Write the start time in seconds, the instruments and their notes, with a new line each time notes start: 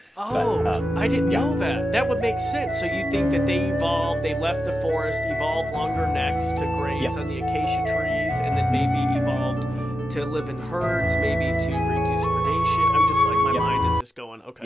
0.30 harp A1, flute A4
0.55 harp E2
0.79 harp C#4, flute B4
1.02 harp E4
1.27 harp F#4
1.51 harp A4
1.74 harp F#4, flute C#5
1.98 harp E4
2.21 harp F#4, flute F#5
2.45 harp A4
2.67 harp F#4, flute E5
2.91 harp C#4
3.13 harp D2, flute D5
3.35 harp A2
3.58 harp A3
3.80 harp E4
4.03 harp F#4
4.25 harp A4
4.47 harp F#4, flute C#5
4.68 harp A4
4.89 harp F#4, flute E5
5.09 harp A4
5.30 harp F#4
5.52 harp A3
5.73 harp A1, flute F#5
5.94 harp E2
6.15 harp A3
6.35 harp E4
6.57 harp A4, flute A5
6.77 harp C#5
6.99 harp A4
7.21 harp E5
7.41 harp A4, flute F#5
7.64 harp C#5
7.85 harp A4, flute E5
8.08 harp A3
8.29 harp B1, flute F#5
8.51 harp F#2
8.73 harp A3
8.94 harp D4
9.15 harp F#4, flute D5
9.36 harp D5
9.57 harp A4
9.78 harp D5
9.99 harp A4
10.20 harp D5
10.39 harp F#4
10.59 harp A3
10.81 harp A1, flute E5
11.02 harp E2
11.24 harp A3
11.47 harp E4
11.71 harp G#4, flute G#5
11.96 harp C#5
12.22 harp A4, flute C#6
12.44 harp E5
12.67 harp A4
12.89 harp C#5
13.12 harp G#4
13.34 harp A3
13.57 harp A1, flute B5
13.80 harp E2